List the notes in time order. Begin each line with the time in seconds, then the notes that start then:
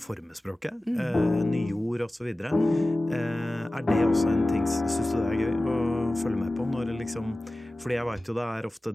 1.14 F3 G#3 D#4
2.51 E3 G#3 D4
3.87 D#2 G3 A#3 C#4
3.92 E4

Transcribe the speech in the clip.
forme språket. Mm. Nyord osv. Mm. Er det også en ting Syns du det er gøy å følge med på? Når liksom, fordi jeg veit jo det er ofte